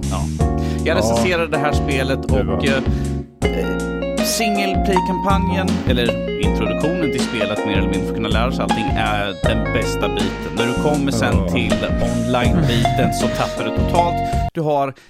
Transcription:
Already playing: tine electric piano C4 C#4 F4 G#4
0.02 fingered electric bass C#2, open hi-hat
0.21 fingered electric bass D#2
0.39 fingered electric bass D#2, tine electric piano A#3 C#4 F4 F#4, kick, closed hi-hat
0.79 closed hi-hat
1.16 snare, closed hi-hat
1.53 tine electric piano A#3 C#4 F4 F#4, closed hi-hat
1.73 fingered electric bass D#2, kick, snare
1.91 closed hi-hat
2.29 fingered electric bass D#2, kick, closed hi-hat
2.48 tine electric piano A#3 C#4 F4 F#4
2.66 snare, closed hi-hat
2.86 fingered electric bass C#2, kick
3.05 closed hi-hat
3.42 fingered electric bass A#1, tine electric piano C4 C#4 F4 G#4, clean electric guitar G#4, kick, closed hi-hat
3.64 clean electric guitar A#4
3.80 closed hi-hat
4.02 clean electric guitar C#5
4.17 clean electric guitar D#5, snare, closed hi-hat
4.40 clean electric guitar F5
4.54 tine electric piano C4 C#4 F4 G#4, closed hi-hat
4.74 fingered electric bass A#1, kick
4.93 clean electric guitar A#5, closed hi-hat
5.30 fingered electric bass F2, kick, closed hi-hat
5.49 tine electric piano C4 C#4 F4 G#4
5.68 snare, closed hi-hat
5.87 fingered electric bass A#1, kick
6.06 clean electric guitar C#5, closed hi-hat
6.28 clean electric guitar G#4
6.43 fingered electric bass A#1, tine electric piano C4 C#4 F4 G#4, clean electric guitar A#4, kick, closed hi-hat
6.66 clean electric guitar D#5
6.81 clean electric guitar C#5, closed hi-hat
7.03 clean electric guitar G#4
7.18 clean electric guitar A#4, snare, closed hi-hat
7.39 clean electric guitar D#5, snare
7.56 tine electric piano C4 C#4 F4 A#4, clean electric guitar A#4, closed hi-hat
7.75 fingered electric bass A#1, kick
7.94 closed hi-hat
8.31 fingered electric bass A#1, kick, closed hi-hat
8.50 tine electric piano C4 C#4 F4 G#4
8.69 clean electric guitar G#5, snare, closed hi-hat
8.88 fingered electric bass G#1, clean electric guitar F5, kick, snare
9.06 clean electric guitar D#5, closed hi-hat
9.27 clean electric guitar C#5
9.43 fingered electric bass G#1, tine electric piano C4 C#4 F4 A#4, clean electric guitar D#5, kick, closed hi-hat
9.66 clean electric guitar C#5
9.82 clean electric guitar A#4, closed hi-hat
10.03 clean electric guitar G#4
10.19 clean electric guitar A#4, snare, closed hi-hat
10.40 snare
10.56 tine electric piano C4 C#4 F4 G#4, clean electric guitar A#4, open hi-hat
10.77 fingered electric bass A#1
10.94 closed hi-hat
11.32 fingered electric bass F2, kick, closed hi-hat
11.50 tine electric piano C4 C#4 F4 G#4
11.70 clean electric guitar D#5, snare, closed hi-hat
11.89 fingered electric bass A#1, kick
12.07 open hi-hat
12.44 fingered electric bass F#1, tine electric piano A#3 C#4 F4 G#4, string section A#4 F5 A#5, kick, closed hi-hat
12.83 clean electric guitar F5, closed hi-hat
13.20 clean electric guitar D#5, snare, closed hi-hat
13.57 tine electric piano A#3 C#4 F4 A#4, closed hi-hat
13.77 fingered electric bass F#1, kick, snare
13.95 clean electric guitar F5, closed hi-hat
14.33 fingered electric bass F#1, kick, closed hi-hat

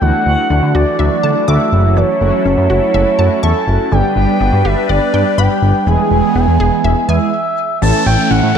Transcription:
0.01 analog synth bass D2, synth arpeggio sound E3, analog synth pad E3 F#3 D4, analog polysynth A3 D4 E4 F#4, analog synth lead F#5
0.26 analog synth bass D2, analog polysynth A3 D4 E4 F#4, analog synth lead F#5
0.50 analog synth bass D2, analog polysynth A3 D4 E4 F#4, synth arpeggio sound D4
0.63 analog synth bass D3
0.75 analog synth bass D2, analog polysynth A3 D4 E4 F#4, synth arpeggio sound F#4, analog synth lead D5
0.99 analog synth bass D2, analog polysynth A3 D4 E4 F#4, analog synth lead D5, synth arpeggio sound E5
1.23 analog synth bass D3, analog polysynth A3 D4 E4 F#4, synth arpeggio sound A5
1.48 analog synth bass D2, analog polysynth A3 D4 E4 F#4, analog synth lead E5, synth arpeggio sound D6
1.72 analog synth bass F#1, analog polysynth A3 C#4 E4 F#4, analog synth pad E4 A4
1.97 synth arpeggio sound E3, analog synth lead C#5
2.21 analog synth bass F#1, analog polysynth A3 C#4 E4 F#4
2.45 analog synth bass F#1, analog polysynth A3 C#4 E4 F#4, synth arpeggio sound C#4, analog synth lead C#5
2.58 analog synth bass F#2
2.70 analog synth bass F#1, analog polysynth A3 C#4 E4 F#4, synth arpeggio sound F#4
2.94 analog synth bass F#1, analog polysynth A3 C#4 E4 F#4, synth arpeggio sound E5
3.19 analog synth bass F#2, analog polysynth A3 C#4 E4 F#4, synth arpeggio sound A5
3.43 analog synth bass E2, analog polysynth A3 C#4 E4 A4, analog synth lead A5, synth arpeggio sound C#6
3.67 analog synth bass F#1, analog polysynth A3 C#4 E4 F#4
3.92 analog synth bass G1, synth arpeggio sound D3, analog polysynth G3 B3 D4 G4, analog synth pad G3 D4 B4, analog synth lead G5
4.16 analog synth bass G1, analog polysynth G3 B3 D4 G4, analog synth lead G5
4.40 analog synth bass G1, analog polysynth G3 B3 D4 F#4, synth arpeggio sound B3
4.53 analog synth bass G2
4.65 analog synth bass G1, analog polysynth G3 B3 D4 G4, synth arpeggio sound G4, analog synth lead E5
4.89 analog synth bass G1, analog polysynth G3 B3 D4 G4, synth arpeggio sound D5, analog synth lead D5
5.14 analog synth bass G2, analog polysynth G3 B3 D4 G4, synth arpeggio sound G5
5.38 analog synth bass G1, analog polysynth G3 B3 D4 G4, analog synth lead G5, synth arpeggio sound B5
5.62 analog synth bass G1, analog polysynth G3 B3 D4 G4
5.87 analog synth bass E1, analog synth pad E3 B3 G#4, synth arpeggio sound E3, analog polysynth G#3 B3 E4 G#4, analog synth lead G#5
6.11 analog synth bass E1, analog polysynth G#3 B3 E4 G#4
6.35 analog synth bass E1, analog polysynth G#3 B3 E4 G#4, synth arpeggio sound B3, analog synth lead G#5
6.48 analog synth bass E2
6.60 analog synth bass E1, analog polysynth G#3 B3 E4 G#4, synth arpeggio sound G#4
6.84 analog synth bass E1, analog polysynth G#3 B3 E4 G#4, synth arpeggio sound E5
7.08 analog synth bass E2, analog polysynth G#3 B3 E4 G#4, analog synth lead E5, synth arpeggio sound G#5
7.82 analog synth bass A1, analog polysynth E3 A3 C#4 E4 A4, synth arpeggio sound E3, analog synth pad A3 C#4 E4, analog synth lead A5, downlifter
8.06 analog synth bass A1, analog polysynth E3 A3 C#4 E4 A4, synth arpeggio sound A3, analog synth lead G5
8.31 analog synth bass A1, analog polysynth E3 A3 C#4 E4 A4, synth arpeggio sound C#4, analog synth lead F#5
8.43 analog synth bass A2

